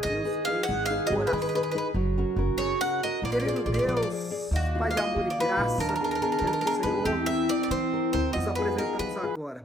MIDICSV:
0, 0, Header, 1, 5, 480
1, 0, Start_track
1, 0, Tempo, 426743
1, 764, Time_signature, 6, 3, 24, 8
1, 10524, End_track
2, 0, Start_track
2, 0, Title_t, "Mandolin"
2, 0, Program_c, 0, 25
2, 33, Note_on_c, 0, 75, 87
2, 504, Note_on_c, 0, 77, 88
2, 539, Note_off_c, 0, 75, 0
2, 708, Note_off_c, 0, 77, 0
2, 712, Note_on_c, 0, 78, 92
2, 958, Note_off_c, 0, 78, 0
2, 963, Note_on_c, 0, 77, 90
2, 1200, Note_on_c, 0, 75, 85
2, 1230, Note_off_c, 0, 77, 0
2, 1269, Note_off_c, 0, 75, 0
2, 1428, Note_on_c, 0, 71, 70
2, 1483, Note_off_c, 0, 71, 0
2, 1496, Note_on_c, 0, 71, 48
2, 1580, Note_off_c, 0, 71, 0
2, 1594, Note_on_c, 0, 71, 54
2, 1660, Note_off_c, 0, 71, 0
2, 1674, Note_on_c, 0, 71, 49
2, 1734, Note_off_c, 0, 71, 0
2, 1747, Note_on_c, 0, 71, 61
2, 1822, Note_off_c, 0, 71, 0
2, 1836, Note_on_c, 0, 71, 52
2, 1915, Note_off_c, 0, 71, 0
2, 1928, Note_on_c, 0, 71, 51
2, 1988, Note_off_c, 0, 71, 0
2, 2001, Note_on_c, 0, 71, 53
2, 2101, Note_off_c, 0, 71, 0
2, 2899, Note_on_c, 0, 73, 77
2, 3136, Note_off_c, 0, 73, 0
2, 3159, Note_on_c, 0, 78, 97
2, 3377, Note_off_c, 0, 78, 0
2, 3412, Note_on_c, 0, 75, 89
2, 3621, Note_off_c, 0, 75, 0
2, 3654, Note_on_c, 0, 74, 67
2, 3722, Note_off_c, 0, 74, 0
2, 3734, Note_on_c, 0, 74, 52
2, 3806, Note_off_c, 0, 74, 0
2, 3819, Note_on_c, 0, 74, 51
2, 3891, Note_off_c, 0, 74, 0
2, 3919, Note_on_c, 0, 74, 55
2, 3980, Note_off_c, 0, 74, 0
2, 4006, Note_on_c, 0, 74, 48
2, 4065, Note_off_c, 0, 74, 0
2, 4116, Note_on_c, 0, 74, 43
2, 4162, Note_off_c, 0, 74, 0
2, 4208, Note_on_c, 0, 74, 56
2, 4249, Note_off_c, 0, 74, 0
2, 4263, Note_on_c, 0, 74, 45
2, 4316, Note_off_c, 0, 74, 0
2, 4371, Note_on_c, 0, 74, 46
2, 4414, Note_off_c, 0, 74, 0
2, 4460, Note_on_c, 0, 74, 46
2, 4505, Note_off_c, 0, 74, 0
2, 4528, Note_on_c, 0, 74, 55
2, 4582, Note_off_c, 0, 74, 0
2, 5126, Note_on_c, 0, 66, 61
2, 5490, Note_off_c, 0, 66, 0
2, 5518, Note_on_c, 0, 77, 59
2, 5582, Note_off_c, 0, 77, 0
2, 5592, Note_on_c, 0, 75, 93
2, 5960, Note_off_c, 0, 75, 0
2, 5965, Note_on_c, 0, 74, 61
2, 6051, Note_off_c, 0, 74, 0
2, 6078, Note_on_c, 0, 71, 84
2, 6523, Note_off_c, 0, 71, 0
2, 6527, Note_on_c, 0, 70, 77
2, 6605, Note_off_c, 0, 70, 0
2, 6622, Note_on_c, 0, 70, 50
2, 6686, Note_off_c, 0, 70, 0
2, 6699, Note_on_c, 0, 70, 49
2, 6776, Note_off_c, 0, 70, 0
2, 6797, Note_on_c, 0, 70, 56
2, 6860, Note_off_c, 0, 70, 0
2, 6874, Note_on_c, 0, 70, 61
2, 6907, Note_off_c, 0, 70, 0
2, 6920, Note_on_c, 0, 70, 50
2, 6983, Note_off_c, 0, 70, 0
2, 6997, Note_on_c, 0, 70, 59
2, 7081, Note_off_c, 0, 70, 0
2, 7109, Note_on_c, 0, 70, 55
2, 7169, Note_off_c, 0, 70, 0
2, 7183, Note_on_c, 0, 70, 56
2, 7256, Note_off_c, 0, 70, 0
2, 7280, Note_on_c, 0, 70, 51
2, 7331, Note_off_c, 0, 70, 0
2, 7345, Note_on_c, 0, 70, 55
2, 7425, Note_off_c, 0, 70, 0
2, 7437, Note_on_c, 0, 70, 54
2, 7488, Note_off_c, 0, 70, 0
2, 7502, Note_on_c, 0, 70, 75
2, 7582, Note_off_c, 0, 70, 0
2, 7682, Note_on_c, 0, 71, 78
2, 7913, Note_off_c, 0, 71, 0
2, 7935, Note_on_c, 0, 67, 75
2, 8169, Note_on_c, 0, 76, 95
2, 8172, Note_off_c, 0, 67, 0
2, 8424, Note_off_c, 0, 76, 0
2, 8428, Note_on_c, 0, 74, 86
2, 8572, Note_off_c, 0, 74, 0
2, 8586, Note_on_c, 0, 74, 64
2, 8663, Note_off_c, 0, 74, 0
2, 8674, Note_on_c, 0, 72, 82
2, 9123, Note_off_c, 0, 72, 0
2, 9144, Note_on_c, 0, 72, 81
2, 9366, Note_off_c, 0, 72, 0
2, 9370, Note_on_c, 0, 75, 70
2, 9617, Note_off_c, 0, 75, 0
2, 9621, Note_on_c, 0, 71, 73
2, 9874, Note_off_c, 0, 71, 0
2, 9881, Note_on_c, 0, 70, 74
2, 10111, Note_off_c, 0, 70, 0
2, 10115, Note_on_c, 0, 71, 74
2, 10524, Note_off_c, 0, 71, 0
2, 10524, End_track
3, 0, Start_track
3, 0, Title_t, "Nylon-string guitar"
3, 0, Program_c, 1, 24
3, 0, Note_on_c, 1, 63, 47
3, 0, Note_on_c, 1, 68, 40
3, 0, Note_on_c, 1, 71, 45
3, 42, Note_on_c, 1, 51, 54
3, 187, Note_off_c, 1, 63, 0
3, 193, Note_off_c, 1, 71, 0
3, 194, Note_off_c, 1, 68, 0
3, 273, Note_on_c, 1, 63, 41
3, 282, Note_on_c, 1, 71, 42
3, 283, Note_on_c, 1, 68, 34
3, 514, Note_off_c, 1, 51, 0
3, 517, Note_off_c, 1, 63, 0
3, 522, Note_off_c, 1, 71, 0
3, 523, Note_off_c, 1, 68, 0
3, 530, Note_on_c, 1, 63, 42
3, 535, Note_on_c, 1, 68, 42
3, 538, Note_on_c, 1, 71, 45
3, 770, Note_on_c, 1, 51, 63
3, 918, Note_off_c, 1, 63, 0
3, 922, Note_off_c, 1, 68, 0
3, 922, Note_off_c, 1, 71, 0
3, 1017, Note_on_c, 1, 63, 52
3, 1021, Note_on_c, 1, 68, 41
3, 1025, Note_on_c, 1, 71, 54
3, 1237, Note_off_c, 1, 51, 0
3, 1242, Note_off_c, 1, 68, 0
3, 1244, Note_off_c, 1, 63, 0
3, 1248, Note_off_c, 1, 71, 0
3, 1257, Note_on_c, 1, 68, 44
3, 1258, Note_on_c, 1, 63, 44
3, 1262, Note_on_c, 1, 71, 51
3, 1497, Note_on_c, 1, 51, 63
3, 1637, Note_off_c, 1, 68, 0
3, 1639, Note_off_c, 1, 63, 0
3, 1641, Note_off_c, 1, 71, 0
3, 1739, Note_on_c, 1, 63, 39
3, 1743, Note_on_c, 1, 68, 36
3, 1749, Note_on_c, 1, 71, 44
3, 1948, Note_off_c, 1, 63, 0
3, 1955, Note_off_c, 1, 51, 0
3, 1955, Note_off_c, 1, 68, 0
3, 1957, Note_off_c, 1, 71, 0
3, 1962, Note_on_c, 1, 63, 49
3, 1968, Note_on_c, 1, 68, 43
3, 1974, Note_on_c, 1, 71, 57
3, 2146, Note_off_c, 1, 63, 0
3, 2150, Note_off_c, 1, 68, 0
3, 2152, Note_off_c, 1, 71, 0
3, 2198, Note_on_c, 1, 54, 58
3, 2448, Note_on_c, 1, 61, 47
3, 2452, Note_on_c, 1, 66, 44
3, 2460, Note_on_c, 1, 70, 55
3, 2662, Note_off_c, 1, 54, 0
3, 2662, Note_off_c, 1, 61, 0
3, 2667, Note_off_c, 1, 66, 0
3, 2670, Note_off_c, 1, 70, 0
3, 2675, Note_on_c, 1, 61, 52
3, 2680, Note_on_c, 1, 66, 42
3, 2686, Note_on_c, 1, 70, 49
3, 2915, Note_on_c, 1, 49, 63
3, 3062, Note_off_c, 1, 61, 0
3, 3066, Note_off_c, 1, 66, 0
3, 3067, Note_off_c, 1, 70, 0
3, 3160, Note_on_c, 1, 61, 44
3, 3166, Note_on_c, 1, 66, 35
3, 3169, Note_on_c, 1, 70, 50
3, 3382, Note_off_c, 1, 49, 0
3, 3403, Note_off_c, 1, 61, 0
3, 3403, Note_off_c, 1, 66, 0
3, 3413, Note_off_c, 1, 70, 0
3, 3416, Note_on_c, 1, 61, 49
3, 3418, Note_on_c, 1, 66, 39
3, 3426, Note_on_c, 1, 70, 52
3, 3594, Note_off_c, 1, 61, 0
3, 3595, Note_off_c, 1, 66, 0
3, 3600, Note_off_c, 1, 70, 0
3, 3634, Note_on_c, 1, 58, 62
3, 3881, Note_on_c, 1, 68, 47
3, 3888, Note_on_c, 1, 70, 44
3, 3888, Note_on_c, 1, 74, 46
3, 4105, Note_off_c, 1, 58, 0
3, 4105, Note_off_c, 1, 74, 0
3, 4106, Note_off_c, 1, 68, 0
3, 4110, Note_off_c, 1, 70, 0
3, 4119, Note_on_c, 1, 68, 46
3, 4122, Note_on_c, 1, 74, 52
3, 4123, Note_on_c, 1, 70, 46
3, 4350, Note_on_c, 1, 53, 62
3, 4511, Note_off_c, 1, 74, 0
3, 4512, Note_off_c, 1, 68, 0
3, 4514, Note_off_c, 1, 70, 0
3, 4626, Note_on_c, 1, 68, 35
3, 4631, Note_on_c, 1, 70, 34
3, 4633, Note_on_c, 1, 74, 43
3, 4827, Note_off_c, 1, 68, 0
3, 4829, Note_off_c, 1, 53, 0
3, 4837, Note_off_c, 1, 70, 0
3, 4837, Note_off_c, 1, 74, 0
3, 4841, Note_on_c, 1, 68, 43
3, 4850, Note_on_c, 1, 70, 41
3, 4854, Note_on_c, 1, 74, 51
3, 5032, Note_off_c, 1, 68, 0
3, 5038, Note_off_c, 1, 70, 0
3, 5038, Note_off_c, 1, 74, 0
3, 5090, Note_on_c, 1, 51, 64
3, 5339, Note_on_c, 1, 63, 42
3, 5343, Note_on_c, 1, 66, 54
3, 5352, Note_on_c, 1, 65, 41
3, 5561, Note_off_c, 1, 51, 0
3, 5570, Note_off_c, 1, 63, 0
3, 5570, Note_off_c, 1, 66, 0
3, 5572, Note_off_c, 1, 65, 0
3, 5580, Note_on_c, 1, 63, 42
3, 5585, Note_on_c, 1, 66, 47
3, 5593, Note_on_c, 1, 65, 43
3, 5804, Note_on_c, 1, 58, 54
3, 5967, Note_off_c, 1, 63, 0
3, 5967, Note_off_c, 1, 66, 0
3, 5968, Note_off_c, 1, 65, 0
3, 6055, Note_on_c, 1, 63, 38
3, 6061, Note_on_c, 1, 65, 32
3, 6066, Note_on_c, 1, 66, 43
3, 6274, Note_off_c, 1, 58, 0
3, 6280, Note_off_c, 1, 63, 0
3, 6280, Note_off_c, 1, 66, 0
3, 6281, Note_off_c, 1, 65, 0
3, 6292, Note_on_c, 1, 63, 46
3, 6294, Note_on_c, 1, 66, 50
3, 6298, Note_on_c, 1, 65, 40
3, 6477, Note_off_c, 1, 63, 0
3, 6477, Note_off_c, 1, 66, 0
3, 6478, Note_off_c, 1, 65, 0
3, 6515, Note_on_c, 1, 51, 60
3, 6744, Note_off_c, 1, 51, 0
3, 6746, Note_on_c, 1, 59, 47
3, 6756, Note_on_c, 1, 51, 38
3, 6760, Note_on_c, 1, 68, 51
3, 6974, Note_off_c, 1, 59, 0
3, 6975, Note_off_c, 1, 51, 0
3, 6983, Note_off_c, 1, 68, 0
3, 6988, Note_on_c, 1, 51, 40
3, 6989, Note_on_c, 1, 59, 41
3, 6997, Note_on_c, 1, 68, 48
3, 7212, Note_off_c, 1, 51, 0
3, 7225, Note_on_c, 1, 51, 59
3, 7377, Note_off_c, 1, 59, 0
3, 7383, Note_off_c, 1, 68, 0
3, 7469, Note_off_c, 1, 51, 0
3, 7480, Note_on_c, 1, 51, 35
3, 7482, Note_on_c, 1, 59, 42
3, 7487, Note_on_c, 1, 68, 43
3, 7695, Note_off_c, 1, 59, 0
3, 7700, Note_off_c, 1, 68, 0
3, 7705, Note_on_c, 1, 63, 43
3, 7708, Note_on_c, 1, 59, 46
3, 7714, Note_on_c, 1, 68, 48
3, 7853, Note_off_c, 1, 51, 0
3, 7894, Note_off_c, 1, 63, 0
3, 7896, Note_off_c, 1, 59, 0
3, 7899, Note_off_c, 1, 68, 0
3, 7933, Note_on_c, 1, 52, 66
3, 8182, Note_on_c, 1, 60, 44
3, 8193, Note_on_c, 1, 64, 43
3, 8197, Note_on_c, 1, 70, 55
3, 8408, Note_off_c, 1, 60, 0
3, 8409, Note_off_c, 1, 52, 0
3, 8415, Note_off_c, 1, 64, 0
3, 8419, Note_off_c, 1, 70, 0
3, 8421, Note_on_c, 1, 60, 40
3, 8427, Note_on_c, 1, 64, 36
3, 8434, Note_on_c, 1, 70, 44
3, 8665, Note_on_c, 1, 52, 62
3, 8815, Note_off_c, 1, 60, 0
3, 8819, Note_off_c, 1, 64, 0
3, 8821, Note_off_c, 1, 70, 0
3, 8916, Note_on_c, 1, 60, 42
3, 8918, Note_on_c, 1, 64, 35
3, 8927, Note_on_c, 1, 70, 45
3, 9137, Note_off_c, 1, 52, 0
3, 9142, Note_off_c, 1, 60, 0
3, 9146, Note_off_c, 1, 64, 0
3, 9149, Note_off_c, 1, 70, 0
3, 9155, Note_on_c, 1, 60, 47
3, 9162, Note_on_c, 1, 70, 49
3, 9163, Note_on_c, 1, 64, 45
3, 9342, Note_off_c, 1, 60, 0
3, 9344, Note_off_c, 1, 64, 0
3, 9346, Note_off_c, 1, 70, 0
3, 9377, Note_on_c, 1, 53, 65
3, 9642, Note_on_c, 1, 65, 44
3, 9650, Note_on_c, 1, 63, 44
3, 9657, Note_on_c, 1, 68, 49
3, 9856, Note_off_c, 1, 53, 0
3, 9864, Note_off_c, 1, 63, 0
3, 9864, Note_off_c, 1, 65, 0
3, 9874, Note_off_c, 1, 68, 0
3, 9877, Note_on_c, 1, 63, 40
3, 9878, Note_on_c, 1, 65, 38
3, 9888, Note_on_c, 1, 68, 45
3, 10115, Note_on_c, 1, 53, 58
3, 10272, Note_off_c, 1, 63, 0
3, 10272, Note_off_c, 1, 65, 0
3, 10279, Note_off_c, 1, 68, 0
3, 10379, Note_on_c, 1, 63, 37
3, 10385, Note_on_c, 1, 65, 37
3, 10385, Note_on_c, 1, 68, 40
3, 10524, Note_off_c, 1, 53, 0
3, 10524, Note_off_c, 1, 63, 0
3, 10524, Note_off_c, 1, 65, 0
3, 10524, Note_off_c, 1, 68, 0
3, 10524, End_track
4, 0, Start_track
4, 0, Title_t, "Clarinet"
4, 0, Program_c, 2, 71
4, 0, Note_on_c, 2, 68, 99
4, 2151, Note_off_c, 2, 68, 0
4, 2208, Note_on_c, 2, 66, 82
4, 3590, Note_off_c, 2, 66, 0
4, 3629, Note_on_c, 2, 65, 68
4, 4801, Note_off_c, 2, 65, 0
4, 5089, Note_on_c, 2, 58, 82
4, 6513, Note_on_c, 2, 62, 103
4, 6530, Note_off_c, 2, 58, 0
4, 7924, Note_on_c, 2, 60, 94
4, 7941, Note_off_c, 2, 62, 0
4, 9365, Note_on_c, 2, 59, 72
4, 9382, Note_off_c, 2, 60, 0
4, 10297, Note_off_c, 2, 59, 0
4, 10524, End_track
5, 0, Start_track
5, 0, Title_t, "Upright bass"
5, 0, Program_c, 3, 32
5, 52, Note_on_c, 3, 32, 81
5, 213, Note_off_c, 3, 32, 0
5, 775, Note_on_c, 3, 32, 84
5, 1086, Note_off_c, 3, 32, 0
5, 1241, Note_on_c, 3, 32, 85
5, 1394, Note_off_c, 3, 32, 0
5, 1488, Note_on_c, 3, 32, 73
5, 1647, Note_off_c, 3, 32, 0
5, 2186, Note_on_c, 3, 30, 88
5, 2501, Note_off_c, 3, 30, 0
5, 2659, Note_on_c, 3, 30, 89
5, 2815, Note_off_c, 3, 30, 0
5, 2890, Note_on_c, 3, 30, 72
5, 3058, Note_off_c, 3, 30, 0
5, 3623, Note_on_c, 3, 34, 71
5, 3942, Note_off_c, 3, 34, 0
5, 4114, Note_on_c, 3, 34, 76
5, 4269, Note_off_c, 3, 34, 0
5, 4336, Note_on_c, 3, 34, 70
5, 4508, Note_off_c, 3, 34, 0
5, 5073, Note_on_c, 3, 39, 82
5, 5547, Note_off_c, 3, 39, 0
5, 5803, Note_on_c, 3, 51, 81
5, 6119, Note_off_c, 3, 51, 0
5, 6268, Note_on_c, 3, 34, 74
5, 6426, Note_off_c, 3, 34, 0
5, 6501, Note_on_c, 3, 39, 91
5, 6970, Note_off_c, 3, 39, 0
5, 7216, Note_on_c, 3, 51, 83
5, 7534, Note_off_c, 3, 51, 0
5, 7695, Note_on_c, 3, 42, 81
5, 7852, Note_off_c, 3, 42, 0
5, 7932, Note_on_c, 3, 40, 88
5, 8404, Note_off_c, 3, 40, 0
5, 8669, Note_on_c, 3, 52, 82
5, 8985, Note_off_c, 3, 52, 0
5, 9156, Note_on_c, 3, 38, 80
5, 9307, Note_off_c, 3, 38, 0
5, 9402, Note_on_c, 3, 41, 83
5, 9870, Note_off_c, 3, 41, 0
5, 10117, Note_on_c, 3, 53, 70
5, 10438, Note_off_c, 3, 53, 0
5, 10524, End_track
0, 0, End_of_file